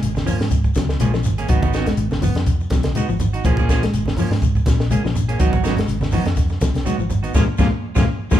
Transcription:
0.02 fingered electric bass G#1, closed hi-hat, high conga, shekere
0.15 muted clean electric guitar stroke, snare, high conga, shekere
0.26 clean electric guitar F3 A#3 C#4, muted clean electric guitar stroke, open hi-hat, low conga, shekere
0.39 fingered electric bass G#2, muted clean electric guitar stroke, snare, high conga, shekere
0.51 muted clean electric guitar stroke, kick, closed hi-hat, shekere
0.64 muted clean electric guitar stroke, kick, shekere
0.75 fingered electric bass C#2, clean electric guitar F#3, muted clean electric guitar stroke, kick, snare, closed hi-hat, high conga, shekere
0.89 snare, shekere
1.00 fingered electric bass A#1, clean electric guitar F3 G#3 A#3 C#4 G#4, snare, closed hi-hat, high conga, shekere
1.13 clean electric guitar F3, muted clean electric guitar stroke, snare, shekere
1.24 fingered electric bass G#1, muted clean electric guitar stroke, closed hi-hat, low conga, shekere
1.38 clean electric guitar A#3 C#4 G#4, closed hi-hat, shekere
1.48 fingered electric bass G#1, clean electric guitar F#3 B3 D#4 F#4, kick, closed hi-hat, shekere
1.62 clean electric guitar B3 D#4 F#4, kick, high conga, shekere
1.73 clean electric guitar B3 D#4 F#4, snare, closed hi-hat, shekere
1.86 clean electric guitar G#3, muted clean electric guitar stroke, snare, closed hi-hat, low conga, shekere
1.97 fingered electric bass G#1, closed hi-hat, high conga, shekere
2.11 muted clean electric guitar stroke, snare, high conga, shekere
2.22 clean electric guitar F3 B3, muted clean electric guitar stroke, open hi-hat, high conga, low conga, shekere
2.35 fingered electric bass F2, muted clean electric guitar stroke, snare, closed hi-hat, high conga, shekere
2.46 muted clean electric guitar stroke, kick, closed hi-hat, shekere
2.60 muted clean electric guitar stroke, shekere
2.70 fingered electric bass B1, clean electric guitar F#3, muted clean electric guitar stroke, kick, snare, closed hi-hat, high conga, shekere
2.83 snare, closed hi-hat, high conga, shekere
2.95 clean electric guitar G#3 B3 D#4 F#4, closed hi-hat, high conga, shekere
3.09 fingered electric bass G#1, clean electric guitar F3, muted clean electric guitar stroke, shekere
3.20 muted clean electric guitar stroke, closed hi-hat, low conga, shekere
3.33 clean electric guitar D#4 F#4, closed hi-hat, shekere
3.44 fingered electric bass A#1, clean electric guitar F3 A#3 C#4 G#4, kick, closed hi-hat, high conga, shekere
3.57 clean electric guitar F3 A#3 C#4 G#4, kick, high conga, shekere
3.69 clean electric guitar F3 A#3 C#4 G#4, kick, snare, closed hi-hat, shekere
3.83 clean electric guitar G#3, muted clean electric guitar stroke, snare, closed hi-hat, shekere
3.92 fingered electric bass G#1, closed hi-hat, high conga, shekere
4.05 muted clean electric guitar stroke, snare, high conga, shekere
4.17 clean electric guitar F3 A#3 C#4, open hi-hat, low conga, shekere
4.30 fingered electric bass G#2, muted clean electric guitar stroke, snare, high conga, shekere
4.42 muted clean electric guitar stroke, kick, closed hi-hat, shekere
4.55 muted clean electric guitar stroke, kick, shekere
4.66 fingered electric bass A#1, clean electric guitar F#3, muted clean electric guitar stroke, kick, snare, closed hi-hat, high conga, shekere
4.80 snare, shekere
4.90 clean electric guitar G#3 A#3 C#4 G#4, muted clean electric guitar stroke, closed hi-hat, high conga, shekere
5.03 fingered electric bass A#1, clean electric guitar F3, muted clean electric guitar stroke, snare, shekere
5.15 muted clean electric guitar stroke, closed hi-hat, low conga, shekere
5.29 clean electric guitar A#3 C#4 G#4, closed hi-hat, shekere
5.39 fingered electric bass G#1, clean electric guitar F#3 B3 D#4 F#4, kick, closed hi-hat, shekere
5.53 clean electric guitar F#3 F#4, muted clean electric guitar stroke, kick, high conga, shekere
5.63 clean electric guitar F#3 B3 D#4 F#4, snare, closed hi-hat, shekere
5.76 clean electric guitar G#3, muted clean electric guitar stroke, snare, closed hi-hat, low conga, shekere
5.88 fingered electric bass G#1, closed hi-hat, high conga, shekere
6.01 muted clean electric guitar stroke, snare, high conga, shekere
6.11 clean electric guitar F3 F#3 B3 D#4 F#4, open hi-hat, low conga, shekere
6.24 fingered electric bass F2, muted clean electric guitar stroke, snare, closed hi-hat, high conga, shekere
6.36 muted clean electric guitar stroke, kick, snare, closed hi-hat, shekere
6.49 muted clean electric guitar stroke, snare, shekere
6.61 fingered electric bass B1, clean electric guitar F#3, muted clean electric guitar stroke, kick, snare, closed hi-hat, high conga, shekere
6.74 snare, closed hi-hat, high conga, shekere
6.85 clean electric guitar F#3 G#3 B3 D#4 F#4, closed hi-hat, high conga, shekere
6.98 fingered electric bass G#1, clean electric guitar F3, muted clean electric guitar stroke, shekere
7.10 muted clean electric guitar stroke, closed hi-hat, low conga, shekere
7.23 clean electric guitar B3 D#4 F#4, closed hi-hat, shekere
7.34 fingered electric bass A#1, clean electric guitar F3 G#3 A#3 C#4 F4, kick, snare, low conga, shekere
7.58 fingered electric bass A#1, clean electric guitar F3 G#3 A#3 C#4 F4, kick, snare, low conga, shekere
7.95 fingered electric bass A#1, clean electric guitar F3 G#3 A#3 C#4 F4, kick, snare, low conga, shekere
8.31 fingered electric bass A#1, clean electric guitar F3 G#3 A#3 C#4 F4, kick, snare, low conga, shekere

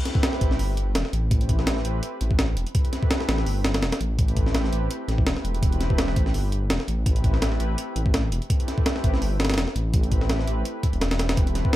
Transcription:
Already playing: analog synth pad A3 C4 E4 G4 B4
0.05 snare, closed hi-hat
0.15 kick
0.23 snare, closed hi-hat
0.33 snare
0.41 detuned saw bass A1, analog synth pad A3 C4 E4 G4 B4, kick, closed hi-hat
0.51 snare
0.59 detuned saw bass G1, open hi-hat
0.77 closed hi-hat
0.95 detuned saw bass E1, snare, closed hi-hat
1.05 snare
1.13 detuned saw bass A1, closed hi-hat
1.31 analog synth pad A3 C4 E4 G4 B4, kick, closed hi-hat
1.41 closed hi-hat
1.49 kick, closed hi-hat
1.59 snare
1.67 snare, closed hi-hat
1.77 snare
1.85 detuned saw bass A1, analog synth pad A3 C4 E4 G4 B4, closed hi-hat
2.03 closed hi-hat
2.21 detuned saw bass A1, closed hi-hat
2.31 kick
2.39 snare, closed hi-hat
2.57 detuned saw bass E1, closed hi-hat
2.67 closed hi-hat
2.75 analog synth pad A3 C4 E4 G4 B4, kick, closed hi-hat
2.85 closed hi-hat
2.93 snare, closed hi-hat
3.03 kick
3.11 snare, closed hi-hat
3.20 snare
3.28 detuned saw bass A1, analog synth pad A3 C4 E4 G4 B4, snare, closed hi-hat
3.38 snare
3.46 detuned saw bass G1, open hi-hat
3.65 snare, closed hi-hat
3.74 snare, closed hi-hat
3.83 detuned saw bass E1, snare, closed hi-hat
3.92 snare, closed hi-hat
4.00 detuned saw bass A1, closed hi-hat
4.18 analog synth pad A3 C4 E4 G4 B4, kick, closed hi-hat
4.28 closed hi-hat
4.37 kick, closed hi-hat
4.46 snare
4.55 snare, closed hi-hat
4.64 snare
4.72 detuned saw bass A1, analog synth pad A3 C4 E4 G4 B4, closed hi-hat
4.91 closed hi-hat
5.08 detuned saw bass A1, snare, closed hi-hat
5.18 kick
5.26 detuned saw bass E1, snare, closed hi-hat
5.36 analog synth pad A3 C4 E4 G4 B4, snare
5.44 detuned saw bass E1, closed hi-hat
5.55 closed hi-hat
5.62 analog synth pad A3 C4 E4 G4 B4, kick, closed hi-hat
5.72 closed hi-hat
5.81 snare, closed hi-hat
5.90 kick
5.98 snare, closed hi-hat
6.08 snare
6.16 detuned saw bass A1, analog synth pad A3 C4 E4 G4 B4, kick, closed hi-hat
6.26 snare
6.34 detuned saw bass G1, open hi-hat
6.52 closed hi-hat
6.70 detuned saw bass E1, snare, closed hi-hat
6.80 snare
6.88 detuned saw bass A1, closed hi-hat
7.06 analog synth pad A3 C4 E4 G4 B4, kick, closed hi-hat
7.16 closed hi-hat
7.24 kick, closed hi-hat
7.34 snare
7.42 snare, closed hi-hat
7.52 snare
7.60 detuned saw bass A1, analog synth pad A3 C4 E4 G4 B4, closed hi-hat
7.78 closed hi-hat
7.96 detuned saw bass A1, closed hi-hat
8.06 kick
8.14 snare, closed hi-hat
8.32 detuned saw bass E1, closed hi-hat
8.42 closed hi-hat
8.50 analog synth pad A3 C4 E4 G4 B4, kick, closed hi-hat
8.60 closed hi-hat
8.68 snare, closed hi-hat
8.78 kick
8.86 snare, closed hi-hat
8.96 snare
9.03 detuned saw bass A1, analog synth pad A3 C4 E4 G4 B4, kick, closed hi-hat
9.14 snare
9.22 detuned saw bass G1, open hi-hat
9.40 snare, closed hi-hat
9.45 snare, closed hi-hat
9.50 snare, closed hi-hat
9.54 detuned saw bass E1, snare, closed hi-hat
9.58 snare, closed hi-hat
9.68 snare
9.75 detuned saw bass A1, closed hi-hat
9.93 analog synth pad A3 C4 E4 G4 B4, kick, closed hi-hat
10.03 closed hi-hat
10.12 kick, closed hi-hat
10.21 snare
10.29 snare, closed hi-hat
10.39 snare
10.47 detuned saw bass A1, analog synth pad A3 C4 E4 G4 B4, closed hi-hat
10.65 closed hi-hat
10.83 kick, closed hi-hat
10.93 detuned saw bass E1, closed hi-hat
11.01 snare, closed hi-hat
11.11 analog synth pad A3 C4 E4 G4 B4, snare, closed hi-hat
11.19 snare, closed hi-hat
11.29 snare, closed hi-hat
11.37 analog synth pad A3 C4 E4 G4 B4, kick, closed hi-hat
11.47 closed hi-hat
11.55 snare, closed hi-hat
11.65 kick

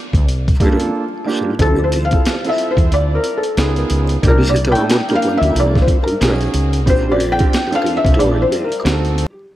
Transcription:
Already playing: felt piano D5
0.13 fretless electric bass D2, kick, closed hi-hat
0.28 fretless electric bass C2, closed hi-hat
0.48 kick, closed hi-hat
0.60 grand piano A#3 D4 F4 A4, kick, closed hi-hat
0.80 closed hi-hat
1.26 grand piano A#3 D4 F4 G4
1.59 fretless electric bass D2, grand piano C4 E4 F4 A4, felt piano A4, kick, closed hi-hat
1.84 felt piano C5
1.92 closed hi-hat
2.05 felt piano F5
2.11 grand piano C4 E4 F4 A4, kick, closed hi-hat
2.25 snare, closed hi-hat
2.44 grand piano C4 E4 F4 A4, closed hi-hat
2.49 felt piano E5
2.58 closed hi-hat
2.71 felt piano C5
2.77 fretless electric bass E2, kick, closed hi-hat
2.92 fretless electric bass D2, felt piano D5, closed hi-hat
3.15 felt piano A#4
3.24 closed hi-hat
3.37 felt piano A4
3.43 closed hi-hat
3.57 fretless electric bass C#2, grand piano B3 D#4 F4 G#4, snare, closed hi-hat
3.76 closed hi-hat
3.90 fretless electric bass C#2, closed hi-hat
4.09 closed hi-hat
4.22 fretless electric bass C2, grand piano A#3 D4 E4 G4, kick, closed hi-hat
4.27 felt piano A#4
4.50 felt piano D5
4.56 closed hi-hat
4.72 felt piano G5, closed hi-hat
4.76 grand piano A#3 D4 E4 A4
4.90 snare, closed hi-hat
5.08 grand piano A#3 D4 E4 A#4, closed hi-hat
5.15 felt piano F5
5.22 closed hi-hat
5.37 fretless electric bass D2, felt piano E5
5.43 closed hi-hat
5.55 fretless electric bass C2, closed hi-hat
5.60 felt piano D5
5.76 kick, snare
5.82 felt piano C5
5.88 kick, closed hi-hat
6.03 felt piano A#4
6.08 closed hi-hat
6.20 fretless electric bass B1, grand piano C#4 D#4 F#4 G#4, snare, closed hi-hat
6.41 closed hi-hat
6.54 fretless electric bass C#2, closed hi-hat
6.73 closed hi-hat
6.86 fretless electric bass A#1, grand piano C4 D4 F4 G4, felt piano C5, kick, closed hi-hat
7.11 felt piano D5
7.20 closed hi-hat
7.32 felt piano G5
7.39 grand piano C4 D4 F4 G4, kick, closed hi-hat
7.53 snare, closed hi-hat
7.71 grand piano C4 D4 F4 A4, felt piano F5, closed hi-hat
7.86 closed hi-hat
7.97 felt piano E5
8.05 fretless electric bass C2, kick, closed hi-hat
8.19 fretless electric bass A#1, felt piano D5, closed hi-hat
8.42 felt piano C5
8.52 closed hi-hat
8.64 felt piano A#4
8.72 closed hi-hat
8.84 fretless electric bass D2, grand piano C4 D#4 F#4 G4, snare, closed hi-hat
8.92 grand piano A4
9.05 closed hi-hat
9.18 closed hi-hat

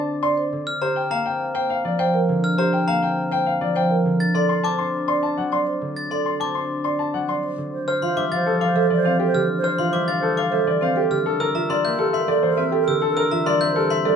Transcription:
Already playing: harp D3 C4 D4, grand piano A5
0.23 marimba D5, grand piano C6
0.37 marimba C5
0.53 harp D3
0.67 glockenspiel F6
0.82 marimba G4, grand piano C5, glockenspiel A#5
0.96 grand piano G5
1.11 harp A#3, grand piano F5, glockenspiel A#5
1.26 harp C4, grand piano G5
1.55 marimba C5, grand piano G5
1.70 grand piano F5
1.84 harp F3, grand piano D5
1.99 marimba C5, grand piano G5
2.14 marimba A#4
2.29 harp D3
2.44 glockenspiel F6
2.58 marimba G4, grand piano C5, glockenspiel A#5
2.73 grand piano G5
2.87 harp A#3, grand piano F5, glockenspiel A#5
3.02 harp C4, grand piano G5
3.32 marimba C5, grand piano G5
3.46 grand piano F5
3.61 harp F3, grand piano D5
3.76 marimba C5, grand piano G5
3.90 marimba A#4
4.05 harp D3
4.20 glockenspiel A6
4.34 marimba A4, grand piano D5, glockenspiel C6
4.49 grand piano C6
4.63 harp C4, grand piano A5, glockenspiel D6
4.79 harp D4, grand piano C6
5.08 marimba D5, grand piano C6
5.23 grand piano A5
5.37 harp F#3, grand piano F#5
5.52 marimba D5, grand piano C6
5.67 marimba C5
5.81 harp D3
5.96 glockenspiel A6
6.11 marimba A4, grand piano D5, glockenspiel C6
6.26 grand piano C6
6.40 harp C4, grand piano A5, glockenspiel D6
6.55 harp D4, grand piano C6
6.84 marimba D5, grand piano C6
6.99 grand piano A5
7.14 harp F#3, grand piano F#5
7.28 marimba D5, grand piano C6
7.43 marimba C5
7.58 harp D3
7.73 alto flute C5
7.88 grand piano C5, glockenspiel F6
8.02 harp E3, marimba F4, alto flute C5, grand piano F5, glockenspiel C6
8.16 harp G3, marimba D4, grand piano E5, glockenspiel D6
8.31 harp F3, alto flute C5, grand piano F5, glockenspiel A6
8.46 grand piano A4
8.61 grand piano F5, glockenspiel D6
8.66 alto flute C5
8.76 harp G3, marimba A4, grand piano E5
8.90 harp E3, grand piano D5
8.96 alto flute C5
9.05 marimba C4, grand piano F5
9.19 grand piano G4, marimba A4
9.27 alto flute C5
9.34 harp D3, marimba G4, glockenspiel F6
9.57 alto flute C5
9.63 grand piano C5, glockenspiel F6
9.78 harp E3, marimba F4, grand piano F5, glockenspiel C6
9.88 alto flute C5
9.93 harp G3, marimba D4, grand piano E5, glockenspiel D6
10.08 grand piano F5, glockenspiel A6
10.19 grand piano A4, alto flute C5
10.37 grand piano F5, glockenspiel D6
10.49 harp G3, marimba A4, alto flute C5, grand piano E5
10.67 harp E3, grand piano D5
10.80 marimba C4, alto flute C5, grand piano F5
10.96 grand piano G4, marimba A4
11.11 harp D3, marimba G4, glockenspiel F6
11.26 grand piano A4, alto flute A#4
11.40 grand piano A#4, glockenspiel E6
11.55 harp E3, marimba F4, alto flute A#4, grand piano E5, glockenspiel A#5
11.69 harp G3, marimba D4, grand piano D5, glockenspiel C6
11.84 harp A#3, alto flute A#4, grand piano E5, glockenspiel G6
11.99 marimba G4, grand piano A4
12.13 grand piano E5, glockenspiel C6
12.18 alto flute A#4
12.28 harp G3, marimba A4, grand piano D5
12.43 harp E3, grand piano C5
12.49 alto flute A#4
12.57 marimba C4, grand piano E5
12.72 grand piano G4, marimba A4
12.80 alto flute A#4
12.87 harp D3, marimba G4, glockenspiel E6
13.02 grand piano A4
13.10 alto flute A#4
13.17 grand piano A#4, glockenspiel E6
13.31 harp E3, marimba F4, grand piano E5, glockenspiel A#5
13.41 alto flute A#4
13.46 harp G3, marimba D4, grand piano D5, glockenspiel C6
13.61 harp C4, grand piano E5, glockenspiel G6
13.72 marimba G4, grand piano A4, alto flute A#4
13.90 grand piano E5, glockenspiel C6
14.03 harp G3, marimba A4, alto flute A#4, grand piano D5

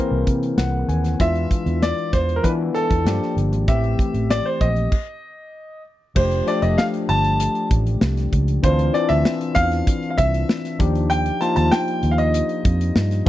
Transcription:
Already playing: tine electric piano E3 A#3 C4 G#4 A#4, grand piano C5
0.11 fingered electric bass C2
0.27 fingered electric bass C3, kick, closed hi-hat
0.43 closed hi-hat
0.57 fingered electric bass C2, tine electric piano F#5, snare, closed hi-hat
0.89 fingered electric bass D#2, tine electric piano G#5, closed hi-hat
1.04 snare, closed hi-hat
1.19 fingered electric bass E2, tine electric piano E3 G#3 D4 F4, grand piano E5, kick, closed hi-hat
1.35 closed hi-hat
1.51 kick, closed hi-hat
1.66 fingered electric bass E2, closed hi-hat
1.82 grand piano D5, snare, closed hi-hat
1.98 closed hi-hat
2.13 fingered electric bass E2, grand piano C5, kick, snare, closed hi-hat
2.29 closed hi-hat
2.36 grand piano A#4
2.43 tine electric piano E3 B3 D4 E4, fingered electric bass E3, grand piano B4, kick, closed hi-hat
2.75 grand piano A4, closed hi-hat
2.91 fingered electric bass E2, kick, closed hi-hat
3.05 fingered electric bass G2, tine electric piano F3 A#3 D4 G4, snare, closed hi-hat
3.22 snare
3.37 fingered electric bass G1, closed hi-hat
3.52 fingered electric bass G#1, closed hi-hat
3.68 fingered electric bass A1, tine electric piano E3 A3 C4 G4, grand piano E5, kick, closed hi-hat
3.84 closed hi-hat
3.99 kick, closed hi-hat
4.14 fingered electric bass A1, closed hi-hat
4.30 grand piano D5, snare, closed hi-hat
4.46 grand piano C5
4.61 fingered electric bass A#1, grand piano D#5, kick, closed hi-hat
4.76 closed hi-hat
4.92 kick, crash
6.15 fingered electric bass F1, tine electric piano F3 A3 D4 G4, grand piano C5, kick, crash
6.31 closed hi-hat
6.46 tine electric piano F3 A3 D4 G4, grand piano D5, closed hi-hat
6.62 fingered electric bass F1, grand piano D#5, closed hi-hat
6.78 grand piano F5, snare
6.94 closed hi-hat
7.09 fingered electric bass G1, grand piano A5, closed hi-hat
7.24 closed hi-hat
7.40 closed hi-hat
7.55 closed hi-hat
7.71 fingered electric bass A1, kick, closed hi-hat
7.87 closed hi-hat
8.01 fingered electric bass C2, snare
8.17 snare, closed hi-hat
8.32 fingered electric bass C#2, kick, closed hi-hat
8.48 closed hi-hat
8.63 fingered electric bass D2, tine electric piano E3 C4 D4 F4, grand piano C5, kick, closed hi-hat
8.79 closed hi-hat
8.94 tine electric piano E3 C4 D4, grand piano D5, closed hi-hat
9.09 fingered electric bass D2, grand piano E5, closed hi-hat
9.25 snare
9.41 closed hi-hat
9.55 fingered electric bass E2, grand piano F5, kick, closed hi-hat
9.72 snare, closed hi-hat
9.87 kick, closed hi-hat
10.03 closed hi-hat
10.10 grand piano F5
10.18 fingered electric bass C2, grand piano E5, kick, closed hi-hat
10.34 closed hi-hat
10.49 snare
10.65 snare, closed hi-hat
10.79 fingered electric bass D#2, tine electric piano F3 D4 D#4 G4, kick, closed hi-hat
10.95 closed hi-hat
11.10 grand piano G5, closed hi-hat
11.26 closed hi-hat
11.41 tine electric piano F3 A#3 D#4 F4, grand piano A5, closed hi-hat
11.56 fingered electric bass D#2, grand piano A5, closed hi-hat
11.71 grand piano G5, snare
11.88 closed hi-hat
12.03 fingered electric bass D#2, closed hi-hat
12.11 grand piano F5
12.18 grand piano D#5, closed hi-hat
12.34 closed hi-hat
12.49 closed hi-hat
12.65 fingered electric bass F2, kick, closed hi-hat
12.81 closed hi-hat
12.95 fingered electric bass G2, snare
13.11 snare, closed hi-hat

